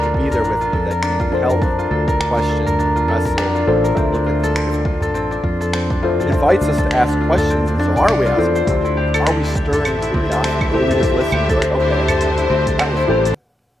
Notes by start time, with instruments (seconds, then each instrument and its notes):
Already playing: fretless electric bass D2, harp D4 A#4, synth stab D4 F4 C5 A5
0.02 harp F4, cabasa
0.14 harp A4, kick
0.32 harp A#4, darbuka dum, cabasa
0.44 fretless electric bass A1, harp D4, cabasa
0.61 harp F4, darbuka tek, cabasa
0.73 fretless electric bass F2, harp A4, kick
0.90 harp A#4, darbuka tek, cabasa
1.03 harp D4, finger snap, cabasa
1.20 harp F4, kick, cabasa
1.31 synth stab D4 F4 A4 C5, harp A4, darbuka tek
1.49 harp A#4, darbuka ka, darbuka dum, cabasa
1.60 synth stab D4 F4 C5 A5, harp D4, kick, cabasa
1.78 harp F4, cabasa
1.91 fretless electric bass D2, harp A4
2.08 harp A#4, kick, cabasa
2.20 harp D4, finger snap, cabasa
2.37 harp F4, cabasa
2.49 harp A4
2.66 harp A#4, darbuka dum, cabasa
2.79 harp D4, cabasa
2.96 harp F4, darbuka ka, cabasa
3.08 fretless electric bass F2, harp A4, darbuka tek
3.25 harp A#4, kick, cabasa
3.38 harp D4, finger snap, cabasa
3.55 harp F4, cabasa
3.66 fretless electric bass A1, synth stab D4 F4 A4 C5, harp A4
3.84 harp A#4, darbuka tek, cabasa
3.95 fretless electric bass D2, harp C4, synth stab F4 A4 C5 E5, kick, cabasa
4.12 harp D4, darbuka ka, cabasa
4.26 harp F4, darbuka tek
4.43 harp A4, cabasa
4.55 harp C4, finger snap, cabasa
4.73 harp D4, cabasa
4.85 harp F4, kick
5.01 harp A4, darbuka dum, cabasa
5.14 fretless electric bass A1, harp C4, cabasa
5.31 harp D4, darbuka tek, cabasa
5.44 fretless electric bass F2, harp F4, kick
5.61 harp A4, darbuka tek, cabasa
5.73 harp C4, finger snap, cabasa
5.90 harp D4, kick, cabasa
6.02 synth stab E4 F4 A4 C5, harp F4, darbuka tek
6.20 harp A4, darbuka ka, darbuka dum, cabasa
6.30 harp C4, synth stab F4 A4 E5, kick, cabasa
6.34 synth stab C5
6.49 harp D4, darbuka ka, cabasa
6.61 fretless electric bass D2, harp F4, darbuka tek
6.78 harp A4, kick, cabasa
6.91 harp C4, finger snap, cabasa
7.08 harp D4, cabasa
7.21 harp F4
7.37 harp A4, darbuka dum, cabasa
7.50 harp C4, cabasa
7.67 harp D4, darbuka ka, cabasa
7.79 fretless electric bass F2, harp D4, darbuka tek
7.96 harp D5, kick, cabasa
8.08 fretless electric bass C2, harp D4, finger snap, cabasa
8.26 harp F4, cabasa
8.37 fretless electric bass E2, harp C4, synth stab E4 F4 A4 C5
8.55 harp C5, darbuka tek, cabasa
8.65 fretless electric bass D2, string section D3, harp C4, synth stab E4 G4 A4, kick, open hi-hat, cabasa
8.69 synth stab C5
8.84 string section D4, harp E4, darbuka ka, cabasa
8.97 harp G4, darbuka tek
9.14 harp A4, open hi-hat, cabasa, claves
9.26 harp C4, string section G4, finger snap, open hi-hat, cabasa
9.44 harp E4, cabasa
9.49 string section E5
9.56 harp G4, kick
9.72 harp A4, open hi-hat, darbuka dum, cabasa
9.85 fretless electric bass A1, harp C4, open hi-hat, cabasa, claves
10.02 harp E4, open hi-hat, darbuka tek, cabasa
10.14 fretless electric bass D2, harp C4, kick
10.32 harp A4, string section C5, open hi-hat, darbuka tek, cabasa
10.44 harp C4, finger snap, open hi-hat, cabasa
10.61 harp E4, kick, cabasa, claves
10.72 synth stab E4 G4 A4 C5, harp G4, darbuka tek
10.89 harp A4, open hi-hat, darbuka ka, darbuka dum, cabasa
11.00 harp C4, synth stab E4 G4 A4, kick, open hi-hat, cabasa
11.05 synth stab C5
11.19 harp E4, darbuka ka, cabasa
11.32 fretless electric bass D2, harp G4, claves
11.49 harp A4, kick, open hi-hat, cabasa
11.62 harp C4, finger snap, open hi-hat, cabasa
11.79 harp E4, cabasa
11.91 harp G4
12.08 harp A4, open hi-hat, darbuka dum, cabasa, claves
12.21 harp C4, open hi-hat, cabasa
12.37 harp E4, open hi-hat, darbuka ka, cabasa
12.50 fretless electric bass D2, harp C4, darbuka tek
12.67 harp A4, kick, open hi-hat, cabasa
12.79 harp C4, finger snap, open hi-hat, cabasa, claves
12.97 harp E4, cabasa
13.08 fretless electric bass A1, synth stab E4 G4 A4 C5, harp G4
13.25 harp A4, open hi-hat, darbuka tek, cabasa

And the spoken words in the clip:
can be there with you, that can help question, wrestle, look at things differently. It invites us to ask questions, and so are we asking questions? Are we stirring curiosity? Or do we just listen and be like, okay, that was good?